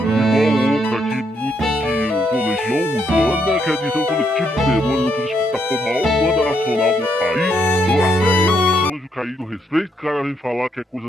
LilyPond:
<<
  \new Staff \with { instrumentName = "Violin" } { \time 3/4 \key a \major \tempo 4 = 122 cis''16 e''16 a''16 cis'''16 cis'''8 b''8 a''8 gis''8 | \key d \major fis''8 d''8 e''8 fis''8 a''8. g''16 | fis''8. e''16 g''8 fis''8 e''8. d''16 | e''8 cis''8 d''8 e''8 g''8. fis''16 |
e''8. d''16 fis''8 e''8 d''8. cis''16 | \key fis \minor a''8. gis''16 a''8 b''8 cis'''8. d'''16 | }
  \new Staff \with { instrumentName = "Viola" } { \time 3/4 \key a \major a2 r4 | \key d \major a'4 b'4 a'4 | d''4 b'4 g'4 | a'2 b'4 |
a'2 b'4 | \key fis \minor a'2 fis'4 | }
  \new Staff \with { instrumentName = "Violin" } { \time 3/4 \key a \major a'2 r4 | \key d \major a'8 r2 r8 | e'8 r2 r8 | a'8 r2 r8 |
a'8 r2 r8 | \key fis \minor fis'8 a'8 fis'8 a'8 fis'8 a'8 | }
  \new Staff \with { instrumentName = "Cello" } { \clef bass \time 3/4 \key a \major a,4 r2 | \key d \major d,4 r2 | d,4 r2 | cis,4 r2 |
d,4 r2 | \key fis \minor fis,2. | }
>>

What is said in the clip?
Igual outra aqui, muito que o Legião Urbana quer dizer o coletivo de demônios, não podia escutar pô, a maior banda nacional do país. Eu, até eu, que sou anjo caído, respeito, o cara vem falar que é coisa